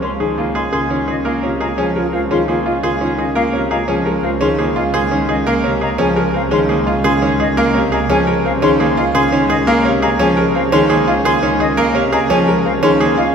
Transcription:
Already playing: C#2
0.02 C#4 A#4 C6
0.20 D#3 G#4
0.38 A#3 F4 F5
0.55 G#4 D#5 C6
0.72 C#2 C#3 F4 G#4 A#4 C6
0.90 D#3 C#4 F4
1.08 F4 G#4 D#5
1.24 A#3 F4 A#4 F5
1.42 C3 C#4 F4
1.60 F4 G#4 D#5 A#5
1.77 F3 C#4 F4 G#4 G#5
1.95 G#3 F4 A#4
2.12 C4 F4 A#4 F5
2.31 D#3 C#4 F4 G#4 C6
2.47 A#3 F4 G#4
2.66 F4 D#5 F5
2.83 C#3 F4 G#4 A#4 C6
3.01 D#3 C#4 F4
3.18 F4 G#4 D#5
3.35 A#3 F4 A#4 F5
3.53 C3 C#4 F4
3.70 F4 G#4 D#5 A#5
3.88 F3 C#4 F4 G#4 G#5
4.06 G#3 F4 A#4
4.23 C4 F4 A#4 F5
4.41 D#3 C#4 F4 G#4 C6
4.58 A#3 F4 G#4
4.76 F4 D#5 F5
4.94 C#3 G#4 A#4 C6
5.11 D#3 C#4
5.29 G#4 D#5
5.46 A#3 A#4 F5
5.64 C3 C#4
5.81 G#4 D#5 A#5
5.98 F3 C#4 G#4 G#5
6.16 G#3 A#4
6.34 C4 A#4 F5
6.51 D#3 C#4 G#4 C6
6.69 A#3 G#4
6.86 F4 D#5 F5
7.04 C#3 G#4 A#4 C6
7.22 D#3 C#4
7.40 G#4 D#5
7.57 A#3 A#4 F5
7.75 C3 C#4
7.92 G#4 D#5 A#5
8.09 F3 C#4 G#4 G#5
8.27 G#3 A#4
8.45 C4 A#4 F5
8.62 D#3 C#4 G#4 C6
8.80 A#3 G#4
8.97 F4 D#5 F5
9.14 C#3 G#4 A#4 C6
9.32 D#3 C#4
9.50 G#4 D#5
9.67 A#3 A#4 F5
9.85 C3 C#4
10.02 G#4 D#5 A#5
10.19 F3 C#4 G#4 G#5
10.37 G#3 A#4
10.55 C4 A#4 F5
10.72 D#3 C#4 G#4 C6
10.90 A#3 G#4
11.08 F4 D#5 F5
11.25 C#3 G#4 A#4 C6
11.42 D#3 C#4
11.60 G#4 D#5
11.77 A#3 A#4 F5
11.94 C3 C#4
12.12 G#4 D#5 A#5
12.30 F3 C#4 G#4 G#5
12.48 G#3 A#4
12.65 C4 A#4 F5
12.83 D#3 C#4 G#4 C6
13.00 A#3 G#4
13.17 F4 D#5 F5

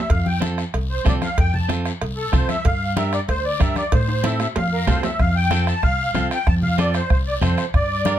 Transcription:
0.10 F2 F5, bombo low, bombo rim, cowbell, long guiro
0.26 G5, high conga
0.41 C4 F4 A4, bombo rim, high conga, short guiro
0.58 bombo rim, short guiro
0.74 C2, bombo rim, cowbell, high conga, long guiro
0.90 C5
1.05 C2 C4 F4 A4 D5, bombo low, bombo rim, high conga, low timbale, short guiro
1.22 F5, bombo rim, high conga, short guiro
1.37 F2 G5, bombo low, bombo rim, cowbell, high conga, long guiro
1.53 A5, low conga
1.69 C4 F4 A4, bombo rim, high conga, short guiro
1.85 bombo rim, short guiro
2.01 C2, bombo rim, cowbell, high conga, long guiro
2.17 A4
2.33 C2 C4 F4 A4 C5, bombo low, bombo rim, high conga, low conga, short guiro
2.48 E5, bombo rim, high conga, short guiro
2.65 G2 F5, bombo low, bombo rim, cowbell, high conga, long guiro
2.96 D4 G4 A#4 E5, bombo rim, high conga, short guiro
3.13 D5, bombo rim, short guiro
3.28 D2 C5, bombo rim, cowbell, high conga, long guiro
3.45 D5
3.60 G2 D4 G4 A#4 E5, bombo low, bombo rim, high conga, short guiro
3.76 D5, bombo rim, high conga, short guiro
3.92 A2 C5, bombo low, bombo rim, cowbell, high timbale, long guiro
4.08 high timbale
4.23 C4 E4 A4 E5, bombo rim, high conga, high timbale, short guiro
4.40 E5, bombo rim, low timbale, short guiro
4.55 F2 F5, bombo rim, cowbell, high conga, low timbale, long guiro
4.73 A#4
4.87 C2 C4 F4 A4 C5, bombo low, bombo rim, high conga, low conga, low timbale, short guiro
5.03 E5, bombo rim, high conga, low timbale, short guiro
5.19 F2 F5, bombo low, bombo rim, high conga, long guiro
5.36 G5
5.51 C4 F4 A4, bombo rim, high conga, short guiro
5.67 A5, bombo rim, short guiro
5.83 C2 F5, bombo low, bombo rim, high conga, long guiro
6.14 C2 C4 F4 A4, bombo rim, high conga, short guiro
6.31 G5, bombo rim, short guiro
6.47 F2 A5, bombo low, bombo rim, high conga, long guiro
6.62 F5, low conga
6.78 C4 F4 A4 D5, bombo rim, high conga, short guiro
6.94 C5, bombo rim, short guiro
7.10 C2 C5, bombo low, bombo rim, high conga, long guiro
7.27 D5
7.41 F2 C4 F4 A4 C5, bombo rim, high conga, low conga, short guiro
7.58 bombo rim, short guiro
7.74 G2 D5, bombo low, bombo rim, high conga, long guiro
8.05 D4 G4 A#4, bombo rim, high conga, short guiro

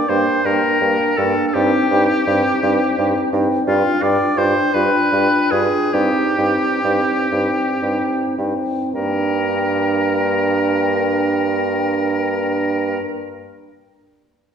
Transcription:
Already playing: D5
0.08 G2 A#3 D4 C5 G5
0.45 G2 A#3 D4 A#4 G5
0.81 G2 A#3 D4 G5
1.17 G2 A#3 D4 A4 G5
1.48 A4
1.54 G2 C4 D#4 G4 G5
1.90 G2 C4 D#4 G5
2.27 G2 C4 D#4 G5
2.63 G2 C4 D#4 G5
2.98 G2 C4 D#4 G5
3.32 G2 C4 D#4 G5
3.66 G2 D4 F4 G5
4.02 G2 D4 F4 D5 G5
4.37 G2 D4 F4 C5 G5
4.74 G2 D4 F4 B4 G5
5.12 G2 D4 F4 G5
5.51 G2 D4 F4 G#4 G5
5.93 G2 C4 D#4 G4 G5
6.38 G2 C4 D#4 G5
6.83 G2 C4 D#4 G5
7.31 G2 C4 D#4 G5
7.82 G2 C4 D#4 G5
8.37 G2 C4 D#4 G5
8.93 G2 A#3 D4 A#4 G5

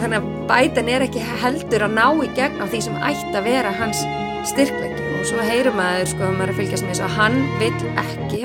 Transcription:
Already playing: D#2 D#3 G#3 B3 F4 B4
0.05 F4
0.22 G#3 C#5
0.41 F4
0.60 D#2 D#5
0.78 D#3
0.96 G#3 B4
1.14 F4
1.32 G#3 C#5
1.49 F4
1.67 D2 B3 D5
1.85 D3
2.03 G#3
2.21 F4
2.37 G#3 D#4
2.56 F4
2.73 D2 F4 F5
2.91 D3
3.08 G#3
3.27 F4
3.44 G#3 F#4
3.64 F4
3.81 D2 G#4
4.00 D3
4.18 G#3
4.37 F4
4.55 G#3 B4
4.73 F4
4.91 D2 A#4 D5
5.09 D3
5.29 G#3
5.46 F4
5.64 G#3 G#4
5.83 F4
6.02 D#2 F#4 A#4
6.19 A#2
6.38 A#3
6.56 D#4
6.74 A#3 F#4
6.92 D#4
7.10 D#2 F4
7.28 A#2
7.46 A#3
7.64 D#4
7.82 A#3 D#4
8.00 D#4
8.18 D#2 C#4 G#4

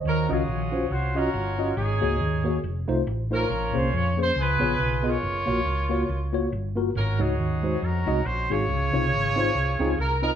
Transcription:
Already playing: C5 D#5
0.04 D#2 D#3 C#4 F#4 A#4
0.29 C#2 C#4 F4 F#4 G#4 D#5
0.48 A#1
0.72 C#4 F4 F#4 C5
0.90 C2 F4 F#4 C5
1.15 C#4 F4 F#4 A#4 D#5
1.34 G1
1.58 C#4 F4 F#4 D#5
1.77 G#1 G#2 C#4 D#4 G#4
2.01 C#2 A#3 F#4 G#4 C#5
2.21 D#2
2.44 A#3 F#4 G#4 C#5
2.64 F1
2.88 C2 A3 D#4 F4 C5
3.07 A1
3.30 A3 C#4 D#4 F4 A#4 C5
3.50 A#1 A#2
3.73 C2 A#3 C#4 G#4 C5
3.93 F2 C#5
4.17 A#3 C#4 G#4 C5
4.36 C#2 C#3 F4 G#4
4.40 B4
4.59 A#1 B3 F4 G#4 C#5
4.80 B1
5.03 B3 F4 G#4 A#4 D#5
5.07 C#5
5.23 F#1
5.46 A#1 A#3 F4 F#4 C#5
5.66 C#2
5.89 A#3 F4 F#4 C#5
6.09 C#2
6.33 A#3 F4 F#4 C#5
6.52 G1
6.76 A#3 F4 F#4 A#4
6.95 G#1 G#2 C#4 F#4 A#4
7.19 C#2 G#3 C#4 D#4 F#4 G#4 C#5
7.39 D#2
7.63 G#3 D#4 F#4 C5
7.82 F2 C#4 F#4 A#4
8.06 C2 G#3 D#4 F#4 D#5
8.25 A#1 C5
8.50 G#1 G#3 D#4 F4 F#4 G#4 C#5
8.69 C#2 C#3
8.93 C2 C4 D#4 F4 C#5
9.12 G#1
9.36 C4 D#4 F4 C5
9.55 C2
9.80 C#2 C4 D#4 F4 G#4
9.98 C2 A#4
10.22 C4 D#4 F4 A#4 D#5

